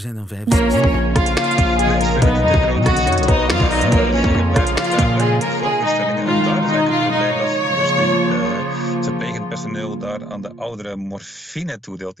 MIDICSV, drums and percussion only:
0, 0, Header, 1, 2, 480
1, 0, Start_track
1, 0, Tempo, 425532
1, 583, Time_signature, 4, 2, 24, 8
1, 13627, End_track
2, 0, Start_track
2, 0, Title_t, "Drums"
2, 582, Note_on_c, 9, 42, 79
2, 583, Note_on_c, 9, 36, 120
2, 695, Note_off_c, 9, 42, 0
2, 696, Note_off_c, 9, 36, 0
2, 944, Note_on_c, 9, 36, 85
2, 1056, Note_off_c, 9, 36, 0
2, 1304, Note_on_c, 9, 36, 112
2, 1305, Note_on_c, 9, 37, 94
2, 1306, Note_on_c, 9, 42, 87
2, 1417, Note_off_c, 9, 36, 0
2, 1418, Note_off_c, 9, 37, 0
2, 1418, Note_off_c, 9, 42, 0
2, 1424, Note_on_c, 9, 42, 86
2, 1537, Note_off_c, 9, 42, 0
2, 1543, Note_on_c, 9, 42, 46
2, 1544, Note_on_c, 9, 38, 124
2, 1550, Note_on_c, 9, 26, 98
2, 1624, Note_off_c, 9, 42, 0
2, 1624, Note_on_c, 9, 42, 60
2, 1657, Note_off_c, 9, 38, 0
2, 1663, Note_off_c, 9, 26, 0
2, 1704, Note_off_c, 9, 42, 0
2, 1704, Note_on_c, 9, 42, 76
2, 1784, Note_off_c, 9, 42, 0
2, 1784, Note_on_c, 9, 36, 100
2, 1784, Note_on_c, 9, 42, 90
2, 1896, Note_off_c, 9, 36, 0
2, 1896, Note_off_c, 9, 42, 0
2, 2021, Note_on_c, 9, 42, 83
2, 2133, Note_off_c, 9, 42, 0
2, 2264, Note_on_c, 9, 42, 81
2, 2377, Note_off_c, 9, 42, 0
2, 2503, Note_on_c, 9, 42, 80
2, 2504, Note_on_c, 9, 36, 116
2, 2616, Note_off_c, 9, 42, 0
2, 2617, Note_off_c, 9, 36, 0
2, 2864, Note_on_c, 9, 36, 91
2, 2977, Note_off_c, 9, 36, 0
2, 3225, Note_on_c, 9, 36, 107
2, 3225, Note_on_c, 9, 37, 99
2, 3226, Note_on_c, 9, 42, 84
2, 3337, Note_off_c, 9, 36, 0
2, 3338, Note_off_c, 9, 37, 0
2, 3339, Note_off_c, 9, 42, 0
2, 3344, Note_on_c, 9, 42, 86
2, 3457, Note_off_c, 9, 42, 0
2, 3464, Note_on_c, 9, 42, 63
2, 3523, Note_off_c, 9, 42, 0
2, 3523, Note_on_c, 9, 42, 64
2, 3583, Note_off_c, 9, 42, 0
2, 3583, Note_on_c, 9, 42, 65
2, 3643, Note_off_c, 9, 42, 0
2, 3643, Note_on_c, 9, 42, 64
2, 3703, Note_on_c, 9, 36, 101
2, 3704, Note_off_c, 9, 42, 0
2, 3704, Note_on_c, 9, 42, 90
2, 3816, Note_off_c, 9, 36, 0
2, 3816, Note_off_c, 9, 42, 0
2, 3943, Note_on_c, 9, 38, 118
2, 3950, Note_on_c, 9, 26, 98
2, 4056, Note_off_c, 9, 38, 0
2, 4063, Note_off_c, 9, 26, 0
2, 4063, Note_on_c, 9, 36, 100
2, 4176, Note_off_c, 9, 36, 0
2, 4183, Note_on_c, 9, 46, 60
2, 4295, Note_off_c, 9, 46, 0
2, 4301, Note_on_c, 9, 42, 75
2, 4414, Note_off_c, 9, 42, 0
2, 4422, Note_on_c, 9, 42, 77
2, 4423, Note_on_c, 9, 36, 120
2, 4535, Note_off_c, 9, 42, 0
2, 4536, Note_off_c, 9, 36, 0
2, 4784, Note_on_c, 9, 36, 88
2, 4897, Note_off_c, 9, 36, 0
2, 5144, Note_on_c, 9, 36, 108
2, 5144, Note_on_c, 9, 37, 101
2, 5144, Note_on_c, 9, 42, 84
2, 5256, Note_off_c, 9, 37, 0
2, 5257, Note_off_c, 9, 36, 0
2, 5257, Note_off_c, 9, 42, 0
2, 5264, Note_on_c, 9, 42, 84
2, 5376, Note_off_c, 9, 42, 0
2, 5383, Note_on_c, 9, 38, 126
2, 5383, Note_on_c, 9, 42, 45
2, 5390, Note_on_c, 9, 26, 98
2, 5463, Note_off_c, 9, 42, 0
2, 5463, Note_on_c, 9, 42, 62
2, 5496, Note_off_c, 9, 38, 0
2, 5503, Note_off_c, 9, 26, 0
2, 5543, Note_off_c, 9, 42, 0
2, 5543, Note_on_c, 9, 42, 75
2, 5624, Note_off_c, 9, 42, 0
2, 5624, Note_on_c, 9, 36, 95
2, 5624, Note_on_c, 9, 42, 91
2, 5736, Note_off_c, 9, 36, 0
2, 5737, Note_off_c, 9, 42, 0
2, 5861, Note_on_c, 9, 42, 87
2, 5974, Note_off_c, 9, 42, 0
2, 6104, Note_on_c, 9, 42, 83
2, 6216, Note_off_c, 9, 42, 0
2, 13627, End_track
0, 0, End_of_file